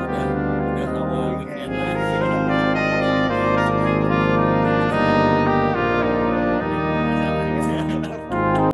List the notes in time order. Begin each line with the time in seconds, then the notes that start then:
0.07 D2 G3 B3 G4 F5
0.34 D4
0.60 F4
0.87 D#2 G3 C4 D#5
1.68 G#1 F3 C4 G#4 F5
1.95 A#4
2.21 C5
2.49 D5
2.75 D#5
3.01 D5
3.29 G#1 F3 A#3 C5 D5
3.57 A#4
3.84 G#4
4.10 F3 A#3 F4 D5
4.37 D#4
4.64 D4
4.92 G1 G3 A#3 D#4 D#5
5.47 G4
5.74 A#1 F3 A#3 F4 D5
6.03 D#4
6.32 D4
6.60 D#2 G3 A#3 D#4 D#5
8.31 G#1 G#3 C4 F4
8.59 D#4